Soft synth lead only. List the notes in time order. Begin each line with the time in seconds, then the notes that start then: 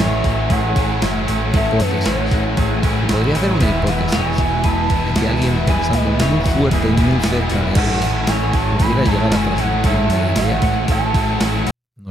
0.00 E5
0.52 F#5
1.56 E5
1.81 B4
2.05 C#5
3.63 E5
3.89 F#5
4.15 G#5
4.65 A5
5.68 G#5
5.94 D#5
6.21 E5
7.76 F#5
8.29 G#5
8.56 A5
8.82 B5
9.08 A5
9.35 G#5
9.60 F#5
9.87 E5
10.39 F#5
10.91 A5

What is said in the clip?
no. Hipótesis ¿Se podría hacer una hipótesis de que alguien pensando muy fuerte y muy cerca de alguien pudiera llegar a transmitir una idea? No